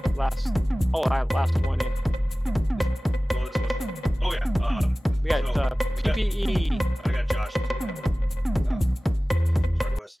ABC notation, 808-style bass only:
X:1
M:4/4
L:1/8
Q:"Swing 16ths" 1/4=120
K:Em
V:1 name="808-style bass" clef=bass
E,,,3 B,,, z E,,2 E,,, | E,,,3 B,,, z G,,, z2 | E,,,3 B,,, z E,,,3 | E,,,3 B,,, z G,,, z2 |
E,,,3 B,,, z E,,2 E,,, |]